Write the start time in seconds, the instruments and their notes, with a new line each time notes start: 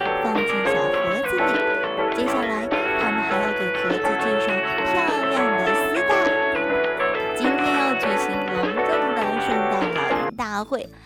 Already playing: grand piano F#3 B3 C#4 D4 A4, alto saxophone G4
0.05 slap bass D2, grand piano F#3 B3 C#4 D4 A4, muted clean electric guitar stroke, kick, closed hi-hat
0.20 muted clean electric guitar stroke
0.34 slap bass A#1, alto saxophone A#4, muted clean electric guitar stroke, snare, closed hi-hat
0.49 slap bass F2, clean electric guitar D4 G#4 D5, kick
0.64 slap bass F1, grand piano F3 A#3 C4 D4 G#4, clean electric guitar D4 G#4 C5, alto saxophone C#5, closed hi-hat
0.79 slap bass G1, muted clean electric guitar stroke
0.93 slap bass A1, clean electric guitar E4 G4 C#5, kick, closed hi-hat
1.08 muted clean electric guitar stroke, snare
1.23 slap bass A1, alto saxophone B4, muted clean electric guitar stroke, closed hi-hat
1.38 grand piano G3 B3 C#4 E4 A4, clean electric guitar E4 G4 C#5, kick
1.52 muted clean electric guitar stroke, snare, closed hi-hat
1.67 muted clean electric guitar stroke, snare
1.83 slap bass A1, alto saxophone A4, closed hi-hat
1.97 grand piano G3 B3 C#4 E4 A4, muted clean electric guitar stroke
2.09 alto saxophone B4, muted clean electric guitar stroke, kick, closed hi-hat
2.19 alto saxophone A4
2.26 slap bass A1, clean electric guitar E4 G4 C#5, alto saxophone G4
2.37 alto saxophone A4
2.41 slap bass A2, muted clean electric guitar stroke, closed hi-hat
2.56 muted clean electric guitar stroke
2.71 grand piano G3 B3 C#4 E4 A4, alto saxophone F#4, muted clean electric guitar stroke, snare, closed hi-hat
2.86 clean electric guitar E4 G4 C#5
3.00 slap bass F#1, grand piano F#3 A3 C#4 E4 A4, clean electric guitar E4 A4 C#5, kick, closed hi-hat
3.15 muted clean electric guitar stroke
3.30 horn section C#4 F#4 A4 C#5, clean electric guitar E4 A4 C#5, alto saxophone B4, closed hi-hat
3.45 muted clean electric guitar stroke, snare
3.59 muted clean electric guitar stroke, closed hi-hat
3.74 slap bass F#1, clean electric guitar E4 A4 C#5, kick, snare
3.89 alto saxophone A4, muted clean electric guitar stroke, snare, closed hi-hat
4.04 grand piano F#3 A3 C#4 E4 A4, muted clean electric guitar stroke, snare
4.19 slap bass F#1, horn section C#4 F#4 A4 C#5, closed hi-hat
4.34 muted clean electric guitar stroke
4.48 slap bass C#2, alto saxophone F#4, muted clean electric guitar stroke, kick, closed hi-hat
4.63 clean electric guitar E4 A4 C#5
4.77 slap bass B1, grand piano F#3 A3 C#4 E4 A4, muted clean electric guitar stroke, kick, closed hi-hat
4.92 muted clean electric guitar stroke
5.07 alto saxophone A4, muted clean electric guitar stroke, snare, closed hi-hat
5.22 slap bass C#2, clean electric guitar E4 A4 E5
5.36 slap bass B1, grand piano F#3 C#4 D4 E4 A4, clean electric guitar E4 A4 D5, alto saxophone C#5, kick, closed hi-hat
5.51 slap bass A1, muted clean electric guitar stroke
5.66 slap bass B1, clean electric guitar E4 A4 D5, alto saxophone A4, closed hi-hat
5.81 muted clean electric guitar stroke
5.96 slap bass B1, alto saxophone C#5, muted clean electric guitar stroke, closed hi-hat
6.10 grand piano F#3 C#4 D4 E4 A4, clean electric guitar E4 A4 D5, kick, snare
6.25 muted clean electric guitar stroke, snare, closed hi-hat
6.40 muted clean electric guitar stroke, snare
6.55 slap bass C#2, alto saxophone B4, closed hi-hat
6.69 grand piano F#3 C#4 D4 E4 B4, muted clean electric guitar stroke
6.84 muted clean electric guitar stroke, kick, closed hi-hat
6.99 slap bass B1, clean electric guitar E4 A4 D5, alto saxophone C#5
7.14 slap bass B2, alto saxophone A4, muted clean electric guitar stroke, closed hi-hat
7.29 muted clean electric guitar stroke
7.43 grand piano F#3 C#4 D4 E4 F#4, alto saxophone F#4, muted clean electric guitar stroke, snare, closed hi-hat
7.59 slap bass B1, clean electric guitar E4 A4 D5, kick
7.73 slap bass D2, clean electric guitar E4 A4 D5, open hi-hat
7.88 slap bass F#1, muted clean electric guitar stroke
8.02 slap bass G1, grand piano B3 C#4 D4 F#4 A4, horn section C#4 F#4 A4 C#5, clean electric guitar C#4 F#4 B4, alto saxophone B4, kick, closed hi-hat
8.18 muted clean electric guitar stroke, snare
8.32 muted clean electric guitar stroke, closed hi-hat
8.47 slap bass G1, clean electric guitar C#4 F#4 B4, kick
8.62 alto saxophone A4, muted clean electric guitar stroke, snare, closed hi-hat
8.76 grand piano A3 B3 D4 F#4 A4, muted clean electric guitar stroke, snare
8.92 slap bass D2, horn section D4 A4 B4 D5, closed hi-hat
9.07 muted clean electric guitar stroke
9.21 slap bass C#2, alto saxophone G4, muted clean electric guitar stroke, kick, closed hi-hat
9.37 clean electric guitar C#4 F#4 B4
9.50 slap bass D2, grand piano B3 C#4 D4 F#4 A4, muted clean electric guitar stroke, kick, closed hi-hat
9.66 muted clean electric guitar stroke
9.80 slap bass A#1, alto saxophone A#4, muted clean electric guitar stroke, snare, closed hi-hat
9.95 slap bass F2, clean electric guitar D4 G#4 D5, kick
10.09 slap bass F1, grand piano A#3 C4 D4 F4 G#4, clean electric guitar D4 G#4 C5, closed hi-hat
10.25 slap bass G1, muted clean electric guitar stroke